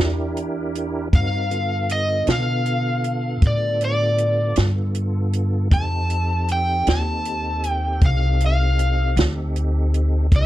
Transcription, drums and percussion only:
0.37 closed hi-hat medium
0.75 closed hi-hat medium
1.13 kick loud
1.13 closed hi-hat medium
1.51 closed hi-hat soft
1.89 closed hi-hat medium
2.27 snare medium
2.27 closed hi-hat medium
2.66 closed hi-hat medium
3.04 closed hi-hat medium
3.42 kick loud
3.42 closed hi-hat medium
3.81 closed hi-hat medium
4.18 closed hi-hat medium
4.56 snare medium
4.56 closed hi-hat medium
4.95 closed hi-hat medium
5.33 closed hi-hat medium
5.71 kick loud
5.71 closed hi-hat medium
6.10 closed hi-hat medium
6.48 closed hi-hat medium
6.87 snare medium
6.87 closed hi-hat medium
7.25 closed hi-hat medium
7.64 closed hi-hat medium
8.01 kick loud
8.01 closed hi-hat medium
8.40 closed hi-hat medium
8.79 closed hi-hat medium
9.17 snare medium
9.17 closed hi-hat medium
9.56 closed hi-hat medium
9.94 closed hi-hat medium
10.32 kick loud
10.32 closed hi-hat medium

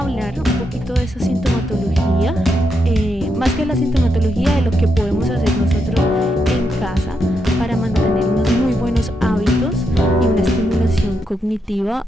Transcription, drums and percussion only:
0.21 closed hi-hat medium
0.21 muted conga soft
0.35 closed hi-hat soft
0.46 kick loud
0.46 snare loud
0.46 clap medium
0.46 high conga medium
0.71 closed hi-hat medium
0.86 closed hi-hat soft
0.96 kick loud
0.96 closed hi-hat medium
0.96 muted conga medium
1.20 closed hi-hat medium
1.20 muted conga medium
1.20 low conga medium
1.35 closed hi-hat soft
1.46 kick loud
1.46 snare loud
1.46 clap loud
1.46 clap medium
1.46 high conga medium
1.60 high conga medium
1.71 open hi-hat medium
1.85 closed hi-hat soft
1.96 kick loud
1.96 closed hi-hat medium
1.96 muted conga medium
2.21 closed hi-hat medium
2.21 muted conga soft
2.36 closed hi-hat soft
2.46 kick loud
2.46 snare loud
2.46 clap medium
2.46 high conga medium
2.60 closed hi-hat soft
2.71 snare soft
2.71 clap medium
2.71 closed hi-hat medium
2.86 closed hi-hat soft
2.96 kick loud
2.96 closed hi-hat medium
2.96 muted conga medium
3.21 closed hi-hat medium
3.21 muted conga soft
3.21 low conga medium
3.35 closed hi-hat soft
3.46 kick loud
3.46 snare loud
3.46 clap medium
3.46 clap loud
3.46 high conga medium
3.60 closed hi-hat soft
3.60 high conga medium
3.71 open hi-hat medium
3.85 closed hi-hat soft
3.96 kick loud
3.96 closed hi-hat medium
3.96 muted conga medium
4.10 closed hi-hat soft
4.21 closed hi-hat medium
4.21 muted conga soft
4.36 closed hi-hat soft
4.46 kick loud
4.46 snare loud
4.46 clap medium
4.47 clap medium
4.47 high conga medium
4.72 closed hi-hat medium
4.72 low conga medium
4.86 closed hi-hat soft
4.97 kick loud
4.97 closed hi-hat medium
4.97 muted conga medium
5.11 closed hi-hat soft
5.20 closed hi-hat medium
5.20 muted conga medium
5.20 low conga medium
5.36 closed hi-hat soft
5.45 kick loud
5.45 snare loud
5.45 clap loud
5.45 clap medium
5.45 high conga medium
5.60 closed hi-hat soft
5.60 high conga medium
5.71 kick loud
5.71 open hi-hat medium
5.85 closed hi-hat soft
5.96 kick loud
5.96 closed hi-hat medium
5.96 muted conga medium
6.21 closed hi-hat medium
6.36 closed hi-hat soft
6.47 kick loud
6.47 snare loud
6.47 clap medium
6.47 high conga medium
6.71 snare soft
6.71 clap medium
6.71 closed hi-hat medium
6.87 closed hi-hat soft
6.97 kick loud
6.97 closed hi-hat medium
6.97 muted conga medium
7.11 closed hi-hat soft
7.21 closed hi-hat medium
7.21 muted conga medium
7.21 low conga medium
7.36 closed hi-hat soft
7.46 kick loud
7.46 snare loud
7.46 clap loud
7.46 high conga medium
7.48 clap loud
7.60 high conga medium
7.72 open hi-hat medium
7.85 closed hi-hat soft
7.96 kick loud
7.96 closed hi-hat medium
7.96 muted conga medium
8.21 closed hi-hat medium
8.21 muted conga soft
8.37 closed hi-hat soft
8.45 kick loud
8.45 snare loud
8.45 clap medium
8.45 high conga medium
8.48 clap medium
8.61 closed hi-hat soft
8.72 closed hi-hat medium
8.87 closed hi-hat soft
8.96 kick loud
8.96 closed hi-hat medium
8.96 muted conga medium
9.21 closed hi-hat medium
9.21 muted conga medium
9.21 low conga medium
9.37 closed hi-hat soft
9.47 kick loud
9.47 snare loud
9.47 clap loud
9.47 clap medium
9.47 high conga medium
9.61 closed hi-hat soft
9.61 high conga medium
9.73 open hi-hat medium
9.86 closed hi-hat soft
9.97 kick loud
9.97 closed hi-hat medium
9.97 muted conga medium
10.22 closed hi-hat medium
10.22 muted conga soft
10.37 closed hi-hat soft
10.46 kick loud
10.46 snare loud
10.46 clap medium
10.48 clap medium
10.48 high conga medium
10.72 clap medium
10.72 closed hi-hat medium
10.87 closed hi-hat soft
10.98 kick loud
10.98 closed hi-hat medium
10.98 muted conga medium
11.12 closed hi-hat soft

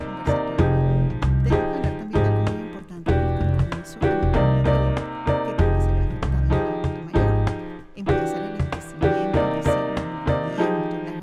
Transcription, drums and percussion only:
0.16 cajon slap soft
0.27 cajon bass loud
0.47 cajon slap soft
0.59 cajon bass loud
0.77 cajon slap soft
0.89 cajon slap soft
1.10 cajon slap soft
1.22 cajon slap loud
1.39 cajon slap soft
1.52 cajon bass medium
1.71 cajon slap soft
1.84 cajon bass loud
2.02 cajon slap soft
2.15 cajon bass loud
2.34 cajon slap soft
2.47 cajon slap loud
2.66 cajon slap soft
2.79 cajon slap soft
2.97 cajon slap soft
3.09 cajon bass loud
3.28 cajon slap soft
3.39 cajon slap soft
3.59 cajon bass medium
3.72 cajon slap loud
3.89 cajon slap soft
4.02 cajon bass medium
4.21 cajon slap soft
4.34 cajon bass medium
4.52 cajon slap soft
4.65 cajon bass medium
4.84 cajon slap soft
4.97 cajon slap loud
5.16 cajon slap soft
5.27 cajon bass loud
5.47 cajon slap soft
5.59 cajon bass loud
5.78 cajon slap soft
5.89 cajon slap soft
6.10 cajon slap soft
6.23 cajon slap loud
6.39 cajon slap soft
6.53 cajon bass medium
6.71 cajon slap soft
6.84 cajon bass medium
7.02 cajon slap soft
7.16 cajon bass loud
7.35 cajon slap soft
7.47 cajon slap loud
7.66 cajon slap soft
7.79 cajon slap soft
7.97 cajon slap soft
8.09 cajon bass loud
8.28 cajon slap soft
8.39 cajon slap soft
8.59 cajon bass medium
8.72 cajon slap loud
8.89 cajon slap soft
9.03 cajon bass medium
9.21 cajon slap soft
9.34 cajon bass medium
9.53 cajon slap soft
9.66 cajon bass loud
9.84 cajon slap soft
9.97 cajon slap loud
10.16 cajon slap soft
10.27 cajon bass loud
10.47 cajon slap soft

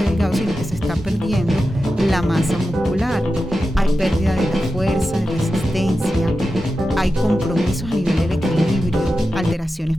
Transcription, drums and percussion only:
0.05 kick medium
0.05 closed hi-hat medium
0.05 shekere medium
0.20 kick medium
0.20 closed hi-hat soft
0.32 snare medium
0.32 closed hi-hat soft
0.32 high conga medium
0.45 snare medium
0.45 closed hi-hat soft
0.45 shekere soft
0.56 closed hi-hat medium
0.56 high conga soft
0.56 shekere medium
0.71 closed hi-hat soft
0.71 high conga medium
0.82 kick medium
0.82 open hi-hat medium
0.82 shekere soft
0.95 kick medium
0.95 closed hi-hat soft
0.95 shekere medium
1.06 closed hi-hat medium
1.06 high conga medium
1.06 shekere medium
1.32 closed hi-hat soft
1.32 low conga medium
1.32 shekere medium
1.47 snare medium
1.47 low conga medium
1.47 shekere soft
1.57 kick medium
1.57 closed hi-hat medium
1.57 low conga medium
1.57 shekere medium
1.75 low conga medium
1.82 closed hi-hat soft
1.82 shekere soft
1.87 low conga medium
1.97 snare medium
1.97 low conga medium
1.97 shekere medium
2.08 kick medium
2.08 closed hi-hat medium
2.08 high conga soft
2.08 shekere medium
2.23 kick medium
2.34 snare medium
2.34 closed hi-hat soft
2.34 high conga medium
2.47 snare medium
2.47 shekere soft
2.59 closed hi-hat medium
2.59 high conga soft
2.59 shekere medium
2.74 closed hi-hat soft
2.74 high conga medium
2.84 kick medium
2.84 closed hi-hat soft
2.84 shekere soft
2.98 kick medium
2.98 closed hi-hat soft
2.98 shekere medium
3.08 closed hi-hat medium
3.08 shekere medium
3.34 closed hi-hat soft
3.34 high conga medium
3.34 shekere medium
3.48 snare medium
3.48 shekere soft
3.60 kick medium
3.60 closed hi-hat medium
3.60 shekere medium
3.76 high conga medium
3.87 closed hi-hat soft
3.87 shekere soft
3.99 snare medium
3.99 closed hi-hat soft
3.99 shekere medium
4.12 kick medium
4.12 closed hi-hat medium
4.12 shekere medium
4.26 kick medium
4.26 snare soft
4.26 closed hi-hat soft
4.38 snare medium
4.38 closed hi-hat soft
4.38 high conga loud
4.51 snare medium
4.51 closed hi-hat soft
4.51 shekere soft
4.62 closed hi-hat medium
4.62 high conga soft
4.62 shekere medium
4.77 closed hi-hat soft
4.77 high conga medium
4.87 kick medium
4.87 closed hi-hat soft
4.87 high conga medium
4.87 shekere soft
5.01 kick medium
5.01 closed hi-hat soft
5.01 shekere medium
5.13 closed hi-hat medium
5.13 high conga soft
5.13 shekere medium
5.29 snare soft
5.38 snare soft
5.38 closed hi-hat soft
5.38 high conga medium
5.38 shekere medium
5.52 snare medium
5.52 shekere soft
5.63 kick medium
5.63 snare soft
5.63 closed hi-hat medium
5.63 shekere medium
5.78 high conga medium
5.89 closed hi-hat soft
5.89 shekere soft
6.02 snare medium
6.02 shekere medium
6.14 kick medium
6.14 closed hi-hat medium
6.14 shekere medium
6.28 kick medium
6.39 snare medium
6.39 closed hi-hat soft
6.39 high conga medium
6.53 snare medium
6.53 shekere soft
6.63 closed hi-hat medium
6.63 shekere medium
6.79 closed hi-hat soft
6.79 high conga medium
6.90 kick medium
6.90 closed hi-hat soft
6.90 shekere soft
7.03 kick medium
7.03 closed hi-hat soft
7.03 shekere medium
7.14 closed hi-hat medium
7.14 shekere medium
7.39 closed hi-hat soft
7.39 high conga medium
7.39 shekere medium
7.54 snare medium
7.54 shekere soft
7.66 kick medium
7.66 closed hi-hat medium
7.66 shekere medium
7.81 high conga medium
7.91 closed hi-hat soft
7.91 shekere soft
8.05 snare medium
8.05 closed hi-hat soft
8.05 shekere medium
8.16 kick medium
8.16 closed hi-hat medium
8.16 shekere medium
8.31 kick medium
8.31 closed hi-hat soft
8.42 snare medium
8.42 closed hi-hat medium
8.42 high conga medium
8.55 snare medium
8.55 closed hi-hat soft
8.55 shekere soft
8.67 snare soft
8.67 closed hi-hat medium
8.67 high conga soft
8.67 shekere medium
8.81 closed hi-hat soft
8.81 high conga medium
8.93 kick medium
8.93 open hi-hat medium
8.93 high conga medium
8.93 shekere soft
9.05 kick medium
9.05 closed hi-hat soft
9.05 shekere medium
9.17 closed hi-hat medium
9.17 high conga soft
9.17 shekere medium
9.43 snare soft
9.43 closed hi-hat soft
9.43 high conga medium
9.43 shekere medium

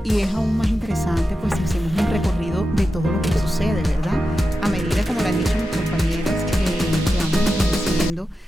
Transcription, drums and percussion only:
0.10 kick loud
0.10 snare medium
0.10 crash medium
0.64 kick loud
0.64 snare medium
1.17 kick loud
1.17 snare medium
1.71 kick loud
1.71 snare medium
2.24 kick loud
2.24 snare medium
2.78 kick loud
2.78 snare medium
3.31 kick loud
3.31 snare medium
3.85 kick loud
3.85 snare medium
4.38 kick loud
4.38 snare medium
4.38 closed hi-hat medium
4.52 closed hi-hat soft
4.66 snare medium
4.79 closed hi-hat soft
4.92 kick loud
4.92 snare medium
4.92 closed hi-hat medium
5.06 closed hi-hat soft
5.19 snare medium
5.32 closed hi-hat medium
5.46 kick loud
5.46 snare loud
5.46 closed hi-hat medium
5.59 closed hi-hat medium
5.73 snare medium
5.86 closed hi-hat medium
5.99 kick loud
5.99 snare medium
5.99 closed hi-hat medium
6.13 closed hi-hat medium
6.26 snare loud
6.39 closed hi-hat soft
6.53 kick loud
6.53 snare loud
6.53 closed hi-hat medium
6.66 snare loud
6.66 closed hi-hat soft
6.80 snare loud
6.80 open hi-hat medium
6.93 snare loud
6.93 closed hi-hat soft
7.07 kick loud
7.07 snare loud
7.07 closed hi-hat medium
7.20 snare loud
7.20 closed hi-hat soft
7.33 snare loud
7.33 open hi-hat medium
7.46 snare loud
7.46 closed hi-hat medium
7.60 kick loud
7.60 snare loud
7.60 closed hi-hat medium
7.73 snare loud
7.73 closed hi-hat medium
7.86 snare loud
7.86 open hi-hat medium
8.00 snare loud
8.00 closed hi-hat medium

